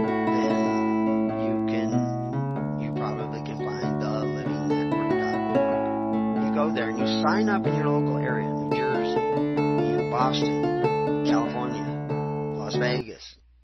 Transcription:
0.00 0.64 A2 medium
0.00 1.41 A3 soft
0.00 0.25 E4 medium
0.08 0.90 F#4 medium
0.27 0.47 E4 medium
0.43 1.05 C#4 soft
0.50 2.38 E4 loud
0.66 1.28 A2 medium
1.06 2.54 C#4 soft
1.29 1.92 A2 medium
1.92 2.32 B2 medium
2.33 2.56 C#3 medium
2.56 3.18 D2 medium
2.96 3.58 F#4 soft
3.19 3.81 D2 medium
3.59 4.21 F#4 soft
3.82 4.44 D2 medium
4.22 4.68 F#4 soft
4.45 5.09 D2 medium
4.45 5.07 D4 soft
4.70 5.10 A4 medium
4.91 5.12 E4 medium
5.09 5.71 A2 medium
5.09 5.95 F#4 medium
5.33 6.17 E4 medium
5.49 6.12 A3 soft
5.55 6.99 C#4 medium
5.72 6.35 A2 medium
6.13 6.75 A3 soft
6.36 6.98 A2 medium
6.76 7.61 A3 soft
6.99 7.64 A2 medium
6.99 7.61 C#4 soft
7.64 8.28 D2 medium
7.64 9.32 D3 soft
7.64 8.94 D4 soft
7.64 8.71 A4 soft
8.28 8.91 D2 medium
8.71 8.92 A4 loud
8.92 9.56 D2 medium
8.92 9.14 F4 medium
9.16 9.36 A4 medium
9.32 11.46 D3 soft
9.37 9.57 D4 medium
9.56 10.18 D2 medium
9.56 9.78 A4 medium
9.78 9.99 F4 medium
9.98 10.19 A4 medium
10.18 10.81 D2 medium
10.18 10.41 D4 medium
10.42 10.62 A4 medium
10.63 10.84 F4 medium
10.82 11.44 D2 medium
10.82 11.05 A4 loud
11.07 11.27 D4 medium
11.29 11.91 D4 loud
11.45 12.09 D2 medium
11.45 11.86 D3 medium
11.87 13.01 D3 soft
12.09 12.73 D2 medium
12.09 12.74 A4 soft
12.73 13.01 D2 medium
12.73 13.01 F#4 soft

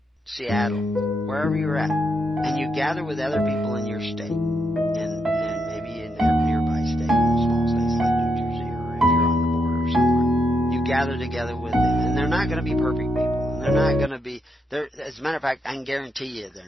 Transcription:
0.49 3.30 G#2 soft
0.95 1.91 B4 soft
1.44 3.34 D#3 soft
1.90 2.38 G#5 medium
2.37 3.33 F#5 medium
3.33 6.16 G#2 soft
3.33 4.77 E5 medium
4.30 6.20 E3 soft
4.76 5.26 D#5 medium
5.25 6.19 E5 medium
6.20 8.97 D#2 soft
6.20 7.10 F#5 medium
7.09 9.01 A#2 soft
7.09 8.00 G#5 medium
8.00 9.00 F#5 medium
9.01 11.71 E2 soft
9.01 9.95 B5 medium
9.95 11.75 B2 soft
9.95 10.86 G#5 medium
11.73 13.63 B1 soft
11.73 13.16 F#5 medium
12.69 13.63 D#4 soft
12.69 13.63 F#4 soft
13.16 13.66 D#5 medium
13.66 14.08 C#2 soft
13.66 14.08 D#4 soft
13.66 14.08 F4 soft
13.66 14.08 C#5 medium

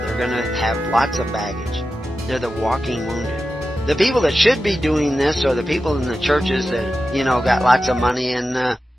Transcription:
0.00 0.10 G#4 loud
0.00 1.62 B4 loud
0.07 0.52 A2 loud
0.07 0.58 A3 medium
0.07 0.24 C#4 medium
0.07 0.24 E4 medium
0.07 0.63 A4 loud
0.07 0.24 B4 medium
0.07 kick medium
0.07 cross-stick medium
0.07 closed hi-hat medium
0.20 cross-stick medium
0.32 0.69 C#4 medium
0.32 0.69 E4 medium
0.32 0.70 B4 medium
0.32 closed hi-hat soft
0.44 kick medium
0.44 cross-stick medium
0.59 0.94 E3 medium
0.59 1.11 E3 medium
0.59 1.16 G#4 loud
0.59 kick medium
0.59 closed hi-hat medium
0.73 1.09 C#4 medium
0.73 1.10 E4 medium
0.73 1.10 B4 medium
0.73 cross-stick medium
0.85 closed hi-hat soft
0.95 1.09 A3 medium
0.95 kick medium
0.95 cross-stick medium
1.12 1.58 E3 medium
1.12 1.64 A3 medium
1.12 1.62 C#4 medium
1.12 1.62 E4 medium
1.12 1.68 F#4 medium
1.12 1.62 B4 medium
1.12 kick medium
1.12 closed hi-hat medium
1.27 cross-stick medium
1.38 cross-stick medium
1.38 closed hi-hat soft
1.50 kick medium
1.66 1.90 B2 medium
1.66 2.16 E3 medium
1.66 2.02 C#4 medium
1.66 2.19 E4 medium
1.66 2.02 E4 medium
1.66 2.02 B4 medium
1.66 kick medium
1.66 cross-stick medium
1.66 closed hi-hat medium
1.91 2.15 A2 medium
1.91 closed hi-hat medium
2.03 2.40 C#4 medium
2.03 2.40 E4 medium
2.03 2.40 G#4 medium
2.03 kick medium
2.03 cross-stick medium
2.03 closed hi-hat soft
2.18 2.52 A2 medium
2.18 2.69 A3 medium
2.18 kick medium
2.18 cross-stick medium
2.18 crash medium
2.43 2.97 G#4 medium
2.43 cross-stick medium
2.43 ride soft
2.54 2.67 A2 medium
2.54 2.79 C#4 medium
2.54 2.80 E4 medium
2.54 2.80 G#4 medium
2.54 kick medium
2.54 ride medium
2.71 3.16 C#3 medium
2.71 3.22 E3 medium
2.71 kick medium
2.71 cross-stick medium
2.71 ride soft
2.85 3.20 C#4 medium
2.85 3.20 E4 medium
2.85 3.20 G#4 medium
2.85 cross-stick medium
2.96 3.25 B4 medium
2.96 ride soft
3.09 kick medium
3.09 cross-stick medium
3.09 ride soft
3.23 3.69 D3 medium
3.23 3.74 D3 medium
3.23 3.49 C#4 medium
3.23 3.49 F#4 medium
3.23 3.49 A4 medium
3.23 3.78 C#5 medium
3.23 kick medium
3.23 ride soft
3.38 cross-stick medium
3.49 ride soft
3.61 3.84 C#4 medium
3.61 3.85 F#4 medium
3.61 3.85 A4 medium
3.61 kick medium
3.61 cross-stick medium
3.61 ride soft
3.76 4.10 A2 medium
3.76 4.27 A2 medium
3.76 4.56 A4 medium
3.76 kick medium
3.76 ride soft
3.90 4.12 C#4 medium
3.90 4.13 F#4 medium
3.90 4.13 A4 medium
3.90 cross-stick medium
4.01 cross-stick medium
4.01 ride medium
4.11 4.25 D#3 medium
4.11 4.54 B3 medium
4.11 4.55 D4 medium
4.11 kick medium
4.11 ride soft
4.16 4.55 A4 medium
4.28 4.63 E3 loud
4.28 4.80 E3 medium
4.28 kick medium
4.28 cross-stick medium
4.28 ride soft
4.54 4.91 B3 medium
4.54 4.91 D4 medium
4.54 4.91 A4 medium
4.54 cross-stick medium
4.54 ride soft
4.64 4.77 E3 medium
4.64 kick medium
4.64 ride soft
4.82 5.27 B2 medium
4.82 5.32 B2 medium
4.82 kick medium
4.82 cross-stick medium
4.82 ride soft
4.95 5.32 B3 medium
4.95 5.32 D4 medium
4.95 5.32 A4 medium
4.95 cross-stick medium
5.07 ride soft
5.19 kick medium
5.19 cross-stick medium
5.19 ride soft
5.34 5.79 F3 medium
5.34 5.85 F3 medium
5.34 5.84 B3 medium
5.34 5.84 C#4 medium
5.34 5.84 G#4 medium
5.34 kick medium
5.34 ride soft
5.49 cross-stick medium
5.60 ride soft
5.72 kick medium
5.72 cross-stick medium
5.72 ride soft
5.87 6.21 G#2 medium
5.87 6.38 F3 medium
5.87 6.24 B3 medium
5.87 6.24 C#4 medium
5.87 6.24 G#4 medium
5.87 kick medium
5.87 ride soft
6.02 cross-stick medium
6.13 cross-stick medium
6.13 ride medium
6.23 6.36 F3 medium
6.23 6.54 C#4 medium
6.23 6.54 E4 medium
6.23 6.54 A4 medium
6.23 kick medium
6.23 ride soft
6.40 6.74 F#3 loud
6.40 6.91 F#3 medium
6.40 kick medium
6.40 cross-stick medium
6.40 ride soft
6.55 6.90 C#4 medium
6.55 6.90 E4 medium
6.55 6.90 A4 medium
6.66 7.19 C#5 medium
6.66 cross-stick medium
6.66 ride soft
6.75 6.88 F#3 medium
6.75 kick medium
6.75 ride medium
6.93 7.38 C#3 medium
6.93 7.44 C#3 soft
6.93 7.18 C#4 medium
6.93 7.18 E4 soft
6.93 7.18 A4 medium
6.93 kick medium
6.93 cross-stick medium
6.93 ride soft
7.07 cross-stick medium
7.18 7.47 E5 medium
7.18 ride soft
7.30 7.54 B3 medium
7.30 7.54 D4 medium
7.30 7.54 A4 medium
7.30 kick medium
7.30 cross-stick medium
7.30 ride medium
7.46 7.90 F#3 medium
7.46 7.96 F#3 medium
7.46 8.00 F#5 medium
7.46 kick medium
7.46 ride medium
7.59 7.95 B3 medium
7.59 7.95 D4 medium
7.59 7.95 A4 medium
7.59 cross-stick medium
7.71 ride soft
7.83 kick medium
7.83 cross-stick medium
7.83 ride soft
7.98 8.10 F#3 medium
7.98 8.10 B3 medium
7.98 8.10 D4 medium
7.98 8.10 A4 medium
7.98 8.10 D5 medium
7.98 kick medium
7.98 ride medium

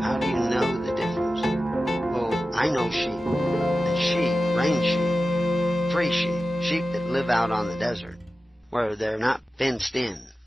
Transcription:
0.00 1.39 D2 medium
0.00 3.21 A3 medium
0.00 3.21 F4 medium
0.00 3.21 C5 medium
0.07 0.50 C4 medium
0.22 0.30 F3 medium
0.22 0.30 A4 medium
0.34 0.77 F4 medium
0.61 0.69 F3 medium
0.61 1.04 A4 medium
0.61 0.70 A4 medium
0.88 1.32 C5 medium
1.01 1.09 F3 medium
1.01 1.09 A4 medium
1.17 1.62 F4 medium
1.43 3.21 D2 medium
1.43 1.52 F3 medium
1.43 1.51 A4 medium
1.73 2.20 C4 medium
1.86 1.94 F3 medium
1.86 1.95 A4 medium
2.03 2.51 F4 medium
2.30 2.38 F3 medium
2.30 2.40 A4 medium
2.30 2.82 A4 medium
2.63 3.13 C5 medium
2.77 2.85 F3 medium
2.77 2.86 A4 medium
2.94 3.25 F4 medium
3.23 7.88 D2 medium
3.23 7.73 F3 medium
3.23 7.72 A3 medium
3.23 7.72 F4 medium
3.23 7.72 C5 medium
3.32 7.94 D3 medium
3.40 8.01 C4 medium
3.46 8.08 F4 medium
3.53 8.15 A4 medium
3.61 8.22 F5 medium

